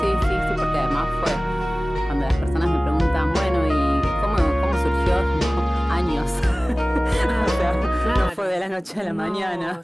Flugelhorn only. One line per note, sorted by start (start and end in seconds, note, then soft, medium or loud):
0.00 0.26 D#5 loud
0.24 0.57 F5 loud
0.58 1.29 D#5 medium
1.27 2.05 A#4 medium
2.65 2.98 G#4 medium
3.01 3.37 B4 medium
3.35 3.69 C#5 medium
3.70 4.41 D#5 loud
4.40 4.74 C#5 loud
4.73 5.41 A#4 medium
5.42 6.15 G#4 medium
6.79 7.17 A#4 medium
7.15 7.51 B4 medium
7.50 7.86 C#5 loud
7.84 8.29 D#5 loud